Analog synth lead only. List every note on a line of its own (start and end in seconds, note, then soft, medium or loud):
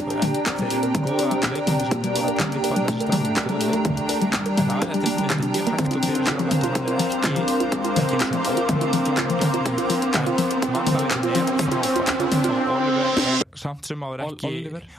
0.00 0.37 D4 loud
0.46 1.82 C4 loud
1.91 2.79 A#3 loud
2.88 4.35 A3 loud
4.33 5.78 G3 loud
5.79 6.66 C4 loud
6.75 7.63 C4 loud
7.72 8.59 C4 loud
8.69 9.56 C4 loud
9.66 10.12 C4 loud
10.14 10.60 C4 loud
10.62 11.09 C4 loud
11.11 11.57 C4 loud
11.59 11.81 C4 loud
11.83 12.06 C4 loud
12.08 12.30 C4 loud
12.32 12.54 C4 loud
12.56 12.78 C4 loud
12.80 13.02 C4 loud
13.04 13.27 C4 loud
13.28 13.42 C4 loud